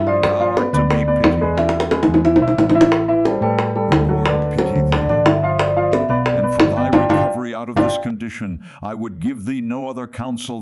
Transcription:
Already playing: G2
0.07 F3 F4 D5 F5
0.23 high bongo
0.40 F3 F4 C5 F5
0.57 B3 B4 D5, high bongo
0.73 D2 B3 B4 D5
0.90 high bongo
1.07 B3 B4 D5
1.23 E2, high bongo, low bongo
1.41 G#3 G#4 B4
1.57 E3 E4 E5, high bongo
1.69 high bongo
1.80 high bongo
1.91 G#3 G#4 B4, high bongo
2.03 low bongo
2.07 E2
2.14 low bongo
2.25 E3 E4 E5, low bongo
2.36 low bongo
2.41 B1 E3 E4 E5
2.48 low bongo
2.58 A1, low bongo
2.70 low bongo
2.75 E3 E4 E5
2.81 low bongo
2.92 high bongo
3.08 E3 E4 B4 E5
3.25 G3 G4 A4 C5, high bongo
3.41 A2 G3 G4 A4 B4
3.59 high bongo
3.76 G3 G4 A4
3.91 D2, high bongo, low bongo
4.08 F#3 F#4 A4
4.25 D3 D4 B4 D5, high bongo
4.42 high bongo
4.58 F#3 F#4 A4 C5, high bongo
4.75 D2, high bongo
4.92 D3 D4 D5, high bongo
5.08 A1 D3 D4 D5, high bongo
5.25 G1 E5, high bongo, low bongo
5.43 F3 F4 F5
5.59 D5, high bongo
5.76 F3 F4 F5
5.92 B3 B4 D5 E5, high bongo
6.09 B1 B3 B4 D5 F5
6.26 D5, high bongo
6.43 B3 B4 D5
6.59 G1, high bongo, low bongo
6.76 B3 B4 D5 G5
6.92 G1 D4 F4 G4 D5 F5 G5, low bongo
7.09 G1 D4 F4 G4 D5 F5 G5, low bongo
7.75 G1 D4 F4 G4 D5 F5 G5, low bongo

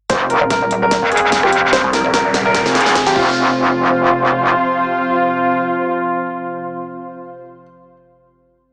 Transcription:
0.10 F1 C3 F3 C4 C5, kick, snare, closed hi-hat, riser
0.30 A#4, closed hi-hat
0.41 D#1 F3 C4 F4
0.50 A#4, kick, snare, closed hi-hat
0.71 closed hi-hat
0.82 A#4
0.91 kick, snare, closed hi-hat
1.02 F2
1.12 G#4, cross-stick, closed hi-hat
1.17 closed hi-hat
1.32 kick, snare, closed hi-hat
1.43 F3 C4 F4 G4, cross-stick
1.52 closed hi-hat
1.73 C5, kick, snare, closed hi-hat
1.84 C2
1.93 A#4, snare, closed hi-hat
2.05 D#1 F3 C4 F4
2.14 A#4, kick, snare, closed hi-hat
2.34 snare, closed hi-hat
2.45 A#4
2.55 kick, snare, closed hi-hat
2.66 F1, snare
2.75 G#4, snare, closed hi-hat
2.81 closed hi-hat
2.86 snare
2.95 kick, snare, closed hi-hat
3.07 G#1 F3 C4 F4 G4, snare
3.16 F1 C3 F3 C4 F4 C5, kick

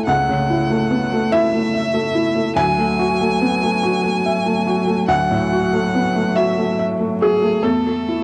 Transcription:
Already playing: A3 B3 E4 E5 G#5
0.05 C#2 F#5
0.29 C#3
0.50 E4
0.70 A3
0.91 B3
1.12 A3
1.32 E4 E5
1.53 A3
1.74 E5
1.94 A3
2.15 E4
2.35 A3
2.56 D2 F#3 G#5
2.78 A3
2.99 F#4
3.21 A3
3.41 B3
3.63 A3
3.83 F#4
4.03 A3
4.26 E5
4.46 A3
4.67 F#4
4.87 A3
5.08 D2 F#5
5.31 A2
5.53 F#4
5.73 A3
5.95 B3
6.15 A3
6.36 F#4 E5
6.58 A3
6.79 E5
6.99 A3
7.21 F#4 G#4
7.42 A3
7.63 E2 A3 A4
7.86 A3
8.09 E4

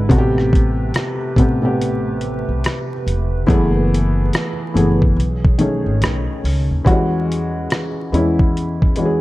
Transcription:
Already playing: D3 G#3 B3 E4 B4
0.09 A1 C3 A3 B3 F#4 G4, kick, closed hi-hat
0.18 G4
0.38 cross-stick
0.53 kick, closed hi-hat
0.94 cross-stick, closed hi-hat
1.36 A1 C3 A3 B3 G4, kick, closed hi-hat
1.62 C3 A3 B3 G4
1.81 closed hi-hat
2.21 closed hi-hat
2.49 B1
2.64 cross-stick, closed hi-hat
3.07 E1, closed hi-hat
3.47 F#1 E3 A3 B3 G#4, kick, closed hi-hat
3.94 closed hi-hat
4.33 cross-stick, closed hi-hat
4.74 F#1 E3 A3 B3 G#4, closed hi-hat
5.02 kick
5.16 B1 D#3 G#4 C#5, closed hi-hat
5.44 kick
5.58 D#3 A3 C#4 G#4, closed hi-hat
5.86 G#1
6.02 B1, cross-stick, closed hi-hat
6.44 C#2, open hi-hat
6.71 D#2
6.85 E2 E3 G3 C#4 F#4, kick, closed hi-hat
6.92 G#3
7.32 closed hi-hat
7.70 cross-stick, closed hi-hat
8.12 E2 E3 G#3 C#4 E4, closed hi-hat
8.39 kick
8.57 closed hi-hat
8.82 kick
8.96 E3 G#3 C#4 F#4, closed hi-hat
9.05 G#4

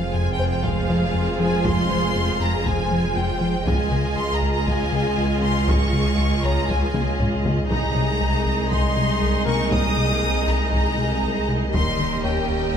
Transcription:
Already playing: F1 F2 G#3 F4 G#4 C5 F5
0.14 F2 G#5
0.32 G5
0.39 F2 C5
0.49 G5
0.64 F2 F5, taiko
0.90 F3
1.14 F2
1.40 F3 G#4 G#5
1.65 F2 C6, taiko
1.91 F3
2.16 F2
2.40 F2 A#5
2.66 F2 G#5, taiko
2.91 F3
3.16 F2 G5
3.41 F3
3.66 C#2 G#3 F4 G#4 D#5 G#5, taiko
3.92 C#3
4.17 C#2 C6
4.35 A#5
4.42 C#2
4.52 A#5
4.67 C#2 G#5, taiko
4.92 C#3 G#4
5.18 C#2
5.43 C#3 C6
5.68 C#2 C#6, taiko
5.93 C#3
6.18 C#2
6.44 C#2 C#5 A#5
6.68 C#2 G#5, taiko
6.94 C#3, taiko high
7.19 C#2, taiko low-mid
7.45 C#3, taiko low
7.70 C2 G#3 D#4 G#4 D#5 A#5, taiko
7.96 C3
8.21 C2
8.46 C2
8.71 C2 C6, taiko
8.97 C3
9.22 C2
9.45 C3 A#3 A#4 C#6
9.72 C2 D#6, taiko
9.97 C3
10.23 C2
10.47 C2 A#5
10.72 C2 A#5, taiko
10.97 C3
11.23 C2
11.49 C3
11.73 D#1 D#2 G3 G4 A#4 D#5 C6, taiko
11.99 D#3
12.23 D#2 C#4 C#5 G5
12.50 D#2

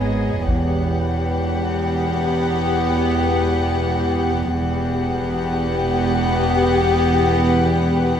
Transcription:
Already playing: G#1 G#2 B3 G#4 B4 C#5 D#5
0.46 E1 E2 B3 G4 F#5, taiko
4.47 E1 E2 B3 G4 F#5

